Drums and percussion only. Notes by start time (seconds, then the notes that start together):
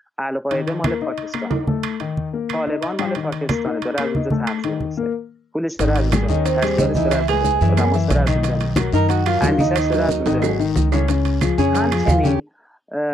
0.51 high conga, high timbale
0.67 high conga, high timbale
0.84 high conga, high timbale, claves
1.01 high conga
1.18 high conga, high timbale
1.34 high conga, high timbale, claves
1.51 high conga, low timbale
1.67 high conga
1.83 high conga, high timbale, claves
2.00 high conga, high timbale
2.17 high conga
2.49 high conga, high timbale, claves
2.67 high conga
2.82 high conga, high timbale
2.99 high timbale, claves
3.15 high conga, high timbale
3.32 high conga, high timbale
3.49 high conga, high timbale, claves
3.66 high conga
3.82 high conga, high timbale
3.98 high conga, high timbale, claves
4.15 high conga
4.30 high conga
4.47 high conga, high timbale, claves
4.64 high conga, high timbale
4.81 high conga
5.79 high bongo, high conga, high timbale, long guiro, maracas
5.96 high bongo, high conga, high timbale, maracas
6.12 high bongo, high conga, high timbale, short guiro, claves, maracas
6.29 high bongo, high conga, short guiro, maracas
6.45 high bongo, high conga, high timbale, long guiro, maracas
6.62 high bongo, high conga, high timbale, claves, maracas
6.78 high bongo, low bongo, high conga, short guiro, maracas
6.95 high conga, short guiro, maracas
7.11 high bongo, high timbale, long guiro, claves, maracas
7.28 high conga, high timbale, maracas
7.44 high bongo, high conga, short guiro, maracas
7.61 high bongo, short guiro, maracas
7.77 high bongo, high conga, high timbale, long guiro, claves, maracas
7.94 high bongo, high conga, maracas
8.10 high bongo, low bongo, high conga, high timbale, short guiro, maracas
8.26 high bongo, high conga, high timbale, short guiro, claves, maracas
8.43 high bongo, high conga, high timbale, long guiro, maracas
8.59 high bongo, high conga, high timbale, maracas
8.76 high bongo, high conga, high timbale, short guiro, claves, maracas
8.92 high conga, short guiro, maracas
9.09 high bongo, high conga, high timbale, long guiro, maracas
9.26 high bongo, high conga, high timbale, claves, maracas
9.42 high bongo, low bongo, high conga, low timbale, short guiro, maracas
9.58 high conga, short guiro, maracas
9.76 high bongo, high conga, high timbale, long guiro, claves, maracas
9.92 high conga, high timbale, maracas
10.09 high bongo, high conga, short guiro, maracas
10.26 high timbale, short guiro, maracas
10.42 high bongo, high conga, high timbale, long guiro, claves, maracas
10.59 high bongo, high conga, maracas
10.76 high bongo, low bongo, high conga, short guiro, maracas
10.92 high bongo, low timbale, short guiro, claves, maracas
11.08 high bongo, high conga, high timbale, long guiro, maracas
11.25 high bongo, high conga, high timbale, maracas
11.41 high bongo, high conga, high timbale, short guiro, claves, maracas
11.58 high conga, short guiro, maracas
11.75 high bongo, high conga, high timbale, long guiro, maracas
11.91 high bongo, high conga, high timbale, claves, maracas
12.07 high bongo, low bongo, high conga, short guiro, maracas
12.24 high conga, short guiro, maracas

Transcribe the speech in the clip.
القاعده مال پاکستانه. طالبان مال پاکستانه داره از اونجا تغذیه میشه. پولش داره از اونجا میاد تسلیحاتش داره از اونجا میاد آدماش داره از اونجا میاد اندیشش داره از اونجا میاد. همچنین